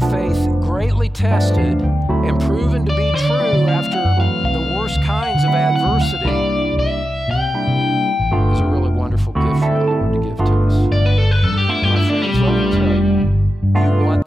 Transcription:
Already playing: fingered electric bass B1
0.01 tine electric piano F3 A3 B3 D4
0.28 fingered electric bass F1
0.80 fingered electric bass G1
1.19 fingered electric bass G2
1.31 tine electric piano F3 A3 B3 D4 D5
1.57 fingered electric bass E2, tine electric piano F5
1.83 fingered electric bass D2, tine electric piano G5
2.09 fingered electric bass D2, tine electric piano F#3 A3 C4 E4
2.62 fingered electric bass D2
2.89 overdriven electric guitar D5
3.14 fingered electric bass D3, overdriven electric guitar D5
3.39 tine electric piano F#3 A3 C4 E4
3.53 fingered electric bass D3
3.68 overdriven electric guitar F5
3.93 overdriven electric guitar F#5
4.04 fingered electric bass F#2
4.16 tine electric piano E3 F#3 A3 C4, overdriven electric guitar F5
4.44 fingered electric bass C2, overdriven electric guitar F5
4.95 fingered electric bass D2
5.23 overdriven electric guitar F#5
5.34 fingered electric bass D3
5.47 tine electric piano F#3 A3 C4 E4
5.76 overdriven electric guitar F#5
5.86 fingered electric bass D2
6.01 overdriven electric guitar F5
6.24 fingered electric bass C2, tine electric piano G3 A#3 D4 E4, overdriven electric guitar D5
6.77 fingered electric bass C2, overdriven electric guitar E5
7.28 fingered electric bass C3, overdriven electric guitar G5
7.54 tine electric piano G3 A#3 D4 E4
7.67 fingered electric bass C3
8.19 fingered electric bass A1
8.31 fingered electric bass G1, tine electric piano A3 B3 D4 F4
8.58 fingered electric bass F1
9.10 fingered electric bass G1
9.35 fingered electric bass D2, tine electric piano A3 C4 E4 F#4
9.49 fingered electric bass D3
9.61 tine electric piano A3 C4 E4 A4 D5
9.75 tine electric piano G5
9.88 tine electric piano A5
10.01 fingered electric bass A1
10.39 fingered electric bass G1, tine electric piano A3 B3 D4 F4
10.91 fingered electric bass G1, overdriven electric guitar D5
11.05 overdriven electric guitar B4
11.18 overdriven electric guitar A4
11.31 overdriven electric guitar B4
11.43 fingered electric bass G2, overdriven electric guitar A4
11.57 overdriven electric guitar G4
11.68 tine electric piano A3 B3 D4 F4, overdriven electric guitar E4
11.82 fingered electric bass G2, overdriven electric guitar G4
11.96 overdriven electric guitar E4
12.09 overdriven electric guitar D4
12.22 overdriven electric guitar G3
12.34 fingered electric bass B1
12.46 tine electric piano A3 B3 D4 F4
12.72 fingered electric bass F1
13.24 fingered electric bass G1
13.63 fingered electric bass G2
13.74 tine electric piano A3 B3 D4 F4
14.01 tine electric piano D5
14.15 fingered electric bass G1

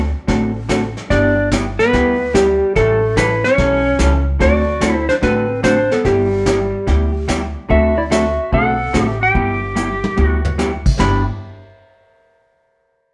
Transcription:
Already playing: upright bass D2, clarinet F#4, electric slide guitar D5
0.27 upright bass A1, hollow-body jazz guitar D3 A3 C4 F#4 A4, brush sweep, kick, snare
0.69 hollow-body jazz guitar D3 A3 C4 F#4 A4, kick, snare, hi-hat pedal
0.97 snare
1.10 upright bass G1, hollow-body jazz guitar G3 B3 E4 G4, clarinet D4, electric slide guitar D5, brush sweep, kick, snare
1.52 hollow-body jazz guitar G3 B3 E4 G4, kick, snare, hi-hat pedal
1.79 clarinet B3, electric slide guitar B4, snare
1.93 upright bass D2, hollow-body jazz guitar G3 B3 E4 G4, brush sweep, kick, snare
2.34 hollow-body jazz guitar G3 B3 E4 G4, clarinet G3, electric slide guitar G4, kick, snare, hi-hat pedal
2.75 upright bass A1, hollow-body jazz guitar E3 G3 C#4 E4 A4, clarinet A3, electric slide guitar A4, brush sweep, kick, snare
3.17 hollow-body jazz guitar E3 G3 C#4 E4 A4, clarinet E4, electric slide guitar B4, kick, snare, hi-hat pedal
3.44 clarinet C#4, electric slide guitar C#5, snare
3.58 upright bass B1, hollow-body jazz guitar E3 G3 C#4 E4 A4, brush sweep, kick, snare
3.99 upright bass C#2, hollow-body jazz guitar E3 G3 C#4 E4 A4, kick, snare, hi-hat pedal
4.39 upright bass D2, hollow-body jazz guitar D3 A3 C4 F#4 A4, clarinet F#4, electric slide guitar D5, brush sweep, kick, snare
4.80 hollow-body jazz guitar D3 A3 C4 F#4 A4, kick, snare, hi-hat pedal
4.90 clarinet E4
4.96 electric slide guitar C5
5.09 clarinet D4, electric slide guitar C5, snare
5.22 upright bass A1, hollow-body jazz guitar D3 A3 C4 F#4 A4, clarinet C4, electric slide guitar B4, brush sweep, kick, snare
5.63 hollow-body jazz guitar D3 A3 C4 F#4 A4, clarinet D4, electric slide guitar C5, kick, snare, hi-hat pedal
5.91 clarinet B3, electric slide guitar A4, snare
6.04 upright bass G1, hollow-body jazz guitar G3 B3 E4 G4, clarinet G3, electric slide guitar G4, brush sweep, kick, snare
6.46 hollow-body jazz guitar G3 B3 E4 G4, kick, snare, hi-hat pedal
6.87 upright bass D2, hollow-body jazz guitar G3 B3 E4 G4, brush sweep, kick, snare
7.28 hollow-body jazz guitar G3 B3 E4 G4, kick, snare, hi-hat pedal
7.69 upright bass D2, hollow-body jazz guitar D3 A3 C4 F#4 A4, clarinet F#4, electric slide guitar E5, brush sweep, kick
7.97 clarinet E4, electric slide guitar D5
8.10 hollow-body jazz guitar D3 A3 C4 F#4 A4, clarinet F#4, electric slide guitar E5, snare, hi-hat pedal
8.52 upright bass B1, hollow-body jazz guitar D3 A3 C4 F#4 A4, clarinet A4, electric slide guitar F#5, brush sweep, kick
8.93 upright bass A1, hollow-body jazz guitar D3 A3 C4 F#4 A4, snare, hi-hat pedal
9.02 clarinet G4
9.08 electric slide guitar E5
9.21 clarinet G4, electric slide guitar G5
9.34 upright bass G1, hollow-body jazz guitar G3 B3 E4 G4, brush sweep, kick
9.75 hollow-body jazz guitar G3 B3 E4 G4, hi-hat pedal, high tom
10.04 high tom
10.17 upright bass D2, hollow-body jazz guitar G3 B3 E4 G4, floor tom
10.24 clarinet F#4, electric slide guitar F#5
10.45 floor tom
10.58 hollow-body jazz guitar G3 B3 E4 G4, snare, hi-hat pedal
10.86 kick, crash
10.99 upright bass G1, hollow-body jazz guitar G3 B3 E4 G4, clarinet D4, electric slide guitar B5, snare, floor tom

